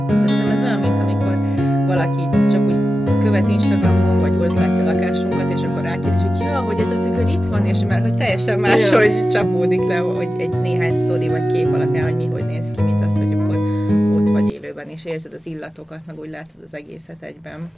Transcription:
Already playing: C#3 F4 B4
0.09 G#3 A#3
0.28 C#4
0.47 F4
0.83 G#2 B4
1.21 C#4
1.57 C#3 F4
1.96 B4
2.33 G#3 C#4
2.70 F4
3.06 G#2 B4
3.44 A#3
3.63 C#4
3.82 F#2 F#3 A#3 F4 A#4
4.20 A#4
4.56 F#3 A#3
4.95 F4
5.31 C#3 A#4
5.68 A#3
6.04 F#2 F4
6.41 A#4
6.78 F#3 A#3
7.15 F#2
7.53 G#2
7.90 A#2
8.28 B2 F#4
8.67 D#4
9.04 F#4
9.41 F#3
9.78 B4
10.15 F#4
10.52 B2 F#4
10.90 D#4
11.29 F#4
11.65 C#3
12.02 B2
12.40 A#2
12.77 G#2 B4
13.16 D#4
13.53 B4
13.89 G#3
14.26 B4

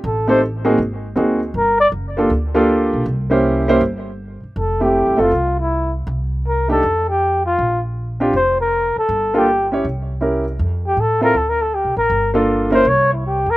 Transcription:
0.04 A1 A4
0.27 A3 C4 D#4 G4 A4 C5
0.65 A#3 C4 D#4 F#4 G#4
0.78 G#1
1.16 D2 A#3 C4 D#4 F#4 G#4
1.54 G1 A#4
1.80 D5
1.92 F#1
2.17 A#3 D4 F4 G4 A4
2.30 D2
2.55 A#3 D4 F4 G4 A4
2.93 B1
3.06 C2
3.30 A#3 C#4 E4 G4 C5
3.68 A#3 C#4 E4 G4 C5
3.81 G1
4.43 muted upright bass stroke
4.56 F1 A4
4.80 A3 C4 E4 G4
5.07 G1
5.17 F#1 A3 C4 E4 F4 A4
5.32 C2
5.60 E4
6.07 C2
6.47 A#4
6.68 A3 D4 D#4 G4 A4
6.83 F2
7.09 G4
7.46 F4
7.59 A#1
8.20 C4 D4 F4 G4
8.33 F1 C5
8.61 A#4
8.96 A4, muted upright bass stroke
9.09 G1
9.34 A#3 D4 F4 G4 A4
9.72 C#4 E4 G4 C#5
9.84 C2
10.21 C#4 E4 G4 A#4
10.59 F2
10.86 G4
10.97 A2 A4
11.21 C4 E4 F4 A4 A#4
11.35 D2 A4
11.49 A#4
11.62 A4
11.74 G4
11.85 C2
11.97 A1 A#4
12.10 G1
12.34 A#3 D4 F4 A4
12.70 A#3 C#4 E4 A#4 C5
12.85 C2 C#5
13.13 E4
13.26 G4
13.46 E2 A#4

